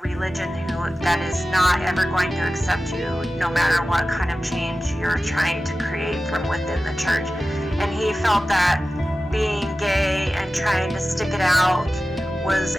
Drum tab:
SD |----o-------o---|----o-------o---|----o-------o---|----o-------o---|
FT |o--o----o-----o-|o--o----o-----o-|o--o----o-----o-|o--o--o-o-----o-|
BD |o---------o-----|o---------o---o-|o---------o-----|o---------o---o-|

SD |----o-------o---|
FT |o--o----o-----o-|
BD |o---------o-----|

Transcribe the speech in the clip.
religion who that is not ever going to accept you no matter what kind of change you're mm-hmm. trying to create from within the church. And he felt that being gay and trying to stick it out was